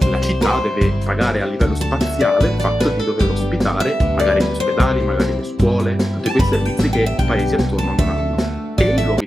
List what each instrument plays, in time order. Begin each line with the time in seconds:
0.00 fingered electric bass C2, steel-string acoustic guitar C3 G3 C4 E4 G4 C5, kick, closed hi-hat
0.20 steel-string acoustic guitar C4 E4 G4 C5
0.40 steel-string acoustic guitar G3 C4 E4 G4 C5, snare, closed hi-hat
0.81 fingered electric bass G1, steel-string acoustic guitar C3 G3 C4 E4 G4, kick, closed hi-hat
1.01 closed hi-hat
1.21 steel-string acoustic guitar G3 C4 E4 G4, snare, closed hi-hat
1.41 steel-string acoustic guitar C4 E4 G4
1.59 fingered electric bass D2, steel-string acoustic guitar D3 A3 D4 F#4 A4, kick, closed hi-hat
1.80 steel-string acoustic guitar D4 F#4 A4 A5
2.00 steel-string acoustic guitar A3 D4 F#4 A4 E5, snare, closed hi-hat
2.21 steel-string acoustic guitar D5
2.40 fingered electric bass A1, steel-string acoustic guitar D3 A3 D4 F#4 A4 B4, kick, closed hi-hat
2.60 steel-string acoustic guitar D5, closed hi-hat
2.80 steel-string acoustic guitar A3 D4 F#4 A4 B4, snare, closed hi-hat
2.99 steel-string acoustic guitar D4 F#4 A4
3.19 fingered electric bass G1, steel-string acoustic guitar G2 D3 G3 B3 D4 G4, kick, closed hi-hat
3.40 steel-string acoustic guitar G3 B3 D4 G4
3.60 steel-string acoustic guitar G3 B3 D4 G4, snare, closed hi-hat
3.80 steel-string acoustic guitar E5
4.00 fingered electric bass D2, steel-string acoustic guitar G2 D3 G3 B3 D4 G4, kick, closed hi-hat
4.20 steel-string acoustic guitar D5, closed hi-hat
4.40 steel-string acoustic guitar G3 B3 D4 G4 B4, snare, closed hi-hat
4.60 steel-string acoustic guitar C5
4.79 fingered electric bass C2, steel-string acoustic guitar C3 G3 C4 E4 G4, kick, closed hi-hat
5.00 steel-string acoustic guitar C4 E4 G4
5.19 steel-string acoustic guitar G3 C4 E4 G4, snare, closed hi-hat
5.39 steel-string acoustic guitar C4 E4 G4
5.59 fingered electric bass G2, steel-string acoustic guitar C3 G3 C4 E4 G4, kick, closed hi-hat
5.79 closed hi-hat
5.99 steel-string acoustic guitar G3 C4 E4 G4, snare, closed hi-hat
6.19 steel-string acoustic guitar C4 E4 G4
6.26 steel-string acoustic guitar A5
6.38 fingered electric bass G1, steel-string acoustic guitar G2 D3 G3 B3 D4 G4 B5, kick, closed hi-hat
6.53 steel-string acoustic guitar A5
6.59 steel-string acoustic guitar G3 B3 D4 G4
6.65 steel-string acoustic guitar G5
6.78 fingered electric bass A1, steel-string acoustic guitar G3 B3 D4 G4 E5, snare, closed hi-hat
6.93 steel-string acoustic guitar G5
7.06 steel-string acoustic guitar E5
7.19 fingered electric bass B1, steel-string acoustic guitar G2 D3 G3 B3 D4 G4 G5, kick, closed hi-hat
7.39 closed hi-hat
7.58 fingered electric bass C2, steel-string acoustic guitar G3 B3 D4 G4, snare, closed hi-hat
7.78 steel-string acoustic guitar A5
7.98 fingered electric bass D2, steel-string acoustic guitar D3 A3 D4 F#4 A4 E5, kick, closed hi-hat
8.18 steel-string acoustic guitar D4 F#4 A4
8.38 steel-string acoustic guitar A3 D4 F#4 A4, snare, closed hi-hat
8.78 fingered electric bass A1, steel-string acoustic guitar D3 A3 D4 F#4 A4 D5, kick, closed hi-hat
8.98 steel-string acoustic guitar E5, closed hi-hat
9.17 steel-string acoustic guitar A3